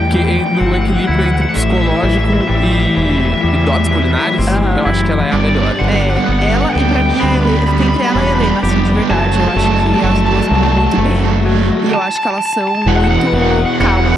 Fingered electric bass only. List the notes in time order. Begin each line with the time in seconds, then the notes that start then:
Already playing: E2
0.61 G1
1.09 D2
1.56 A1
2.03 A1
2.50 A1
2.97 E1
3.44 E2
4.39 G1
4.86 F#1
5.33 G1
5.81 G1
6.28 G1
6.75 D2
7.23 D2
8.15 E1
8.63 F1
9.11 F#1
9.56 F#1
10.03 F#1
10.51 C2
10.97 F#1
12.86 E1
13.33 E1
13.80 E1